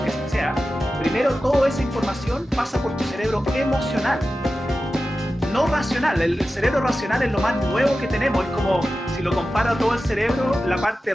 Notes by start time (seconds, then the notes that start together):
Already playing: D2 C3 C4 D#4 G4 D#5
0.07 G3 D#4 C5, snare, closed hi-hat, tambourine
0.30 C2 G#3 F4 C5, kick, closed hi-hat, tambourine
0.56 F1 C4 F4 G#4 F5, kick, snare, closed hi-hat, tambourine
0.79 A#3 C4 F4 G4 G#4 A#4 D#5, kick, closed hi-hat, tambourine
0.86 F5
0.93 G1
1.04 F3 C4 G#4, snare, closed hi-hat, tambourine
1.29 G#1, closed hi-hat, tambourine
1.41 G#1
1.53 G1 G2 A#3 D4 G4 D5, kick, snare, closed hi-hat, tambourine
1.78 C2, kick, closed hi-hat, tambourine
1.91 snare, closed hi-hat
2.03 snare, closed hi-hat, tambourine
2.27 A#1, kick, closed hi-hat, tambourine
2.52 kick, snare, closed hi-hat, tambourine
2.74 F1 A#3 D4 G4 D5, kick, closed hi-hat, tambourine
2.98 snare, closed hi-hat, tambourine
3.23 G1, closed hi-hat, tambourine
3.36 C#2
3.46 C2 C3 D#3 C4 D#4 G4 D#5, kick, snare, closed hi-hat, tambourine
3.71 D2 A#3 G4 A#4, kick, closed hi-hat, tambourine
3.85 snare
3.96 G3 D#4 C5, snare, closed hi-hat, tambourine
4.21 C2 G#3 F4 C5, kick, closed hi-hat, tambourine
4.44 F1 C4 F4 G#4 F5, kick, snare, closed hi-hat, tambourine
4.68 A#3 C4 F4 G4 A#4 F5, kick, closed hi-hat, tambourine
4.74 G#4
4.81 G1
4.93 G#1 F3 C4 G#4, snare, closed hi-hat, tambourine
5.18 closed hi-hat, tambourine
5.29 A#1
5.42 G1 G2 A#3 D4 G4 D5, kick, snare, closed hi-hat, tambourine
5.66 C2, kick, closed hi-hat, tambourine
5.91 snare, closed hi-hat, tambourine
6.16 A#1, kick, closed hi-hat, tambourine
6.27 F1
6.40 G1, kick, snare, closed hi-hat, tambourine
6.63 A#3 D4 G4 C5, kick, closed hi-hat, tambourine
6.75 G#1
6.87 D5 A#5, snare, closed hi-hat, tambourine
7.12 A#1 A#4 G5, closed hi-hat, tambourine
7.24 C#2
7.37 C2 C3 D#3 C4 D#4 G4 D#5, kick, snare, closed hi-hat, tambourine
7.61 D2 A#3 G4 A#4, kick, closed hi-hat, tambourine
7.75 snare
7.85 G3 D#4 C5, snare, closed hi-hat, tambourine
8.09 C2 G#3 F4 C5, kick, closed hi-hat, tambourine
8.34 F1 C4 F4 G#4 F5, kick, snare, closed hi-hat, tambourine
8.46 closed hi-hat
8.58 A#3 C4 F4 G4 G#4 A#4 F5, kick, closed hi-hat, tambourine
8.71 G1
8.82 F3 C4 G#4, snare, closed hi-hat, tambourine
9.07 G#1, closed hi-hat, tambourine
9.19 G#1
9.31 G1 G2 A#3 D4 G4 D5, kick, snare, closed hi-hat, tambourine
9.56 G#1, kick, closed hi-hat, tambourine
9.68 snare, closed hi-hat
9.80 snare, closed hi-hat, tambourine
10.05 G1, kick, closed hi-hat, tambourine
10.28 A#1 A#2 A#3 D4 F4 D5, kick, snare, closed hi-hat, tambourine
10.53 A#3 D4 F4 D5, kick, closed hi-hat, tambourine
10.65 C2
10.77 tambourine